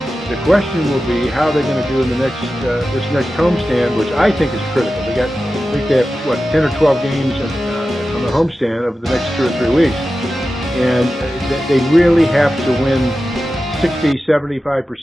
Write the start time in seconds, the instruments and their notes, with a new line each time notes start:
0.06 picked electric bass C#2, distorted electric guitar D#3 A#3 D#4, lead electric guitar A#3 A#4, snare, open hi-hat
0.26 picked electric bass A#2, distorted electric guitar D#3 A#3 D#4, lead electric guitar G3 G4, kick
0.45 picked electric bass D#2, distorted electric guitar D#3 A#3 D#4, kick, open hi-hat
0.67 distorted electric guitar D#3 A#3 D#4
0.84 picked electric bass A#1, distorted electric guitar D#3 A#3, snare, open hi-hat
0.88 distorted electric guitar D#4
1.04 distorted electric guitar D#3 A#3, lead electric guitar C4 C5, kick
1.08 distorted electric guitar D#4
1.23 picked electric bass D#2, distorted electric guitar D#3 A#3 D#4, lead electric guitar A#3 A#4, kick, open hi-hat
1.42 picked electric bass D#2, distorted electric guitar D#3 A#3 D#4, lead electric guitar F4 F5
1.63 picked electric bass G2, distorted electric guitar D#3 A#3 D#4, lead electric guitar D#4 D#5, snare, open hi-hat
1.83 picked electric bass C#2, distorted electric guitar D#3 A#3 D#4, lead electric guitar C4 C5, kick
2.03 picked electric bass G#2, distorted electric guitar D#3 A#3 D#4, lead electric guitar A#3 A#4, kick, open hi-hat
2.22 picked electric bass D#2, distorted electric guitar D#3 A#3 D#4
2.41 picked electric bass A#1, distorted electric guitar D#3 A#3 D#4, snare, open hi-hat
2.61 picked electric bass A#1, distorted electric guitar D#3 A#3 D#4, kick
2.81 picked electric bass G#1, distorted electric guitar G#2 D#3 G#3, lead electric guitar C4 C5, kick, open hi-hat
2.99 picked electric bass G#1, distorted electric guitar G#2 D#3, lead electric guitar C4 C5
3.03 distorted electric guitar G#3
3.19 picked electric bass F1, distorted electric guitar G#2 D#3 G#3, lead electric guitar A#3 A#4, snare, open hi-hat
3.39 picked electric bass D#2, distorted electric guitar G#2 D#3 G#3, lead electric guitar G#3 G#4, kick
3.58 picked electric bass G#1, distorted electric guitar G#2 D#3 G#3, kick, open hi-hat
3.77 distorted electric guitar G#2 D#3 G#3
3.97 picked electric bass D#2, distorted electric guitar G#2 D#3 G#3, snare, open hi-hat
4.16 distorted electric guitar G#2 D#3 G#3, lead electric guitar C#4, kick
4.21 lead electric guitar C#5
4.35 picked electric bass G#1, distorted electric guitar G#2 D#3 G#3, kick, open hi-hat
4.39 lead electric guitar C4 C5
4.55 picked electric bass G#1, distorted electric guitar G#2 D#3 G#3
4.59 lead electric guitar C4 C5
4.75 picked electric bass C2, distorted electric guitar G#2 D#3 G#3, snare, open hi-hat
4.80 lead electric guitar D#4 D#5
4.94 picked electric bass F1, distorted electric guitar G#2 D#3 G#3, lead electric guitar D#4, kick
5.00 lead electric guitar D#5
5.13 picked electric bass C#2, distorted electric guitar G#2 D#3 G#3, kick, open hi-hat
5.18 lead electric guitar C4 C5
5.32 picked electric bass G#1, distorted electric guitar G#2 D#3 G#3
5.36 lead electric guitar G#3 G#4
5.53 picked electric bass D#2, distorted electric guitar G#2 D#3 G#3, snare, open hi-hat
5.71 picked electric bass C#2, distorted electric guitar C#3 G#3 C#4, kick
5.85 lead electric guitar D#4 D#5
5.92 picked electric bass C#2, distorted electric guitar C#3 G#3 C#4, lead electric guitar C#4, open hi-hat
5.97 lead electric guitar C#5
6.12 picked electric bass C#2, distorted electric guitar C#3 G#3 C#4, lead electric guitar D#4
6.17 lead electric guitar D#5
6.30 picked electric bass A#1, distorted electric guitar C#3 G#3 C#4, snare, open hi-hat
6.50 picked electric bass G#2, distorted electric guitar C#3 G#3 C#4, kick
6.64 lead electric guitar F4 F5
6.70 picked electric bass C#2, distorted electric guitar C#3 G#3 C#4, lead electric guitar D#4, kick, open hi-hat
6.75 lead electric guitar D#5
6.91 distorted electric guitar C#3 G#3 C#4
7.03 lead electric guitar C#4 C#5
7.10 picked electric bass G#1, distorted electric guitar C#3 G#3 C#4, snare, open hi-hat
7.30 distorted electric guitar C#3 G#3 C#4, kick
7.42 lead electric guitar A#3 A#4
7.50 picked electric bass C#2, distorted electric guitar C#3 G#3 C#4, lead electric guitar G#3, kick, open hi-hat
7.54 lead electric guitar G#4
7.69 picked electric bass C#2, distorted electric guitar C#3 G#3 C#4
7.88 picked electric bass F2, distorted electric guitar C#3 G#3 C#4, snare, open hi-hat
8.08 picked electric bass A#1, distorted electric guitar C#3 G#3 C#4, kick
8.28 kick, crash
9.05 picked electric bass F#1, distorted electric guitar F#2 C#3 F#3, lead electric guitar D#4 D#5, kick, crash
9.25 picked electric bass F#1, distorted electric guitar F#2 C#3 F#3, lead electric guitar C#4 C#5
9.44 picked electric bass D#2, distorted electric guitar F#2 C#3 F#3, snare, open hi-hat
9.48 lead electric guitar D#4 D#5
9.64 picked electric bass F#1, distorted electric guitar F#2 C#3 F#3, kick
9.70 lead electric guitar C#4 C#5
9.83 picked electric bass F#1, distorted electric guitar F#2 C#3 F#3, lead electric guitar C#4, kick, open hi-hat
9.88 lead electric guitar C#5
10.02 picked electric bass F#1, distorted electric guitar F#2 C#3 F#3, lead electric guitar A#3
10.07 lead electric guitar A#4
10.21 picked electric bass F#1, distorted electric guitar F#2 C#3 F#3, snare, open hi-hat
10.28 lead electric guitar C4 C5
10.41 distorted electric guitar F#2 C#3 F#3, kick
10.45 lead electric guitar A#3 A#4
10.60 picked electric bass C#2, distorted electric guitar C#3 G#3 C#4, lead electric guitar C#4, kick, open hi-hat
10.65 lead electric guitar C#5
10.81 picked electric bass C#2, distorted electric guitar C#3 G#3 C#4
11.01 picked electric bass C#2, distorted electric guitar C#3 G#3 C#4, snare, open hi-hat
11.21 picked electric bass C#2, distorted electric guitar C#3 G#3 C#4, kick
11.40 picked electric bass C#2, distorted electric guitar C#3 G#3 C#4, lead electric guitar F4 F5, kick, open hi-hat
11.59 picked electric bass C#2, distorted electric guitar C#3 G#3 C#4, lead electric guitar F4 F5
11.78 picked electric bass C#2, distorted electric guitar C#3 G#3 C#4, snare, open hi-hat
11.97 picked electric bass G#1, distorted electric guitar G#2 D#3 G#3, kick
12.17 picked electric bass G#1, distorted electric guitar G#2 D#3 G#3, lead electric guitar D#4 D#5, open hi-hat
12.37 picked electric bass G#1, distorted electric guitar G#2 D#3 G#3, lead electric guitar C#4 C#5
12.56 picked electric bass F1, distorted electric guitar G#2 D#3 G#3, lead electric guitar D#4 D#5, snare, open hi-hat
12.76 picked electric bass G#1, distorted electric guitar G#2 D#3 G#3, lead electric guitar C4 C5, kick
12.95 picked electric bass G#1, distorted electric guitar G#2 D#3 G#3, lead electric guitar C4 C5, kick, open hi-hat
13.16 picked electric bass G#1, distorted electric guitar G#2 D#3 G#3, lead electric guitar A#3 A#4
13.34 picked electric bass D2, distorted electric guitar G#2 D#3 G#3, lead electric guitar C4 C5, snare, open hi-hat
13.52 distorted electric guitar G#2 D#3 G#3, lead electric guitar F4, kick
13.56 lead electric guitar F5
13.73 picked electric bass D#2, distorted electric guitar D#3 A#3 D#4, lead electric guitar D#4 D#5, kick, open hi-hat
13.92 picked electric bass D#2, distorted electric guitar D#3 A#3 D#4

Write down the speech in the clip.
The question will be how they're going to do in the next uh, this next homestand, which I think is critical. They got, I think they have what ten or twelve games at, uh, on the homestand over the next two or three weeks, and uh, they really have to win 60, 75,